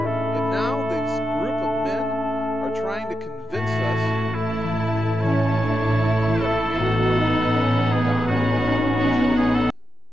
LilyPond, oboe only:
\new Staff \with { instrumentName = "Oboe" } { \time 4/4 \key a \major \tempo 4 = 75 a'2.~ a'8 r8 | fis'4 e'4 cis''4. a'8~ | a'4. gis'8 fis'4. gis'16 a'16 | }